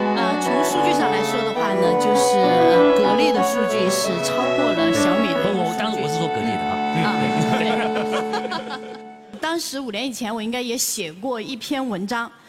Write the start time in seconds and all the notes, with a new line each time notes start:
Already playing: G#3 B3 F#4
0.06 G#5
0.13 C#4 A5
0.18 F#3
0.22 G#5
0.30 D4 A5
0.38 G#5
0.45 E3 C#4 A5
0.55 G#5
0.62 A5
0.71 D3 B3 G#5
1.00 C#3 A3 A4 F#5
1.29 E5
1.56 E3 B3 B4 G5
1.71 G3
1.85 D3 A3 F#5
1.99 B3
2.13 C#3 C#4
2.43 B2 D4
2.58 E4
2.73 E3 D4 E5
2.89 C#4
3.04 C#3 B3 G#5
3.20 A3
3.36 A2 C#4 C#5 F#5
3.54 B3
3.69 B2 A3 E5
3.86 G3
4.04 C#3 A3 E5
4.21 B3
4.39 B2 C#4
4.58 D4
4.76 A2 E4 C#5
4.96 D4
5.15 G2 C#4
5.36 B3
5.56 D2 A3 A4 F#5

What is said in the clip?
呃，从数据上来说的话呢，就是呃，格力的数据是超过了小米的我。当时我是说格力的哈。啊，对。当时五年以前，我应该也写过一篇文章，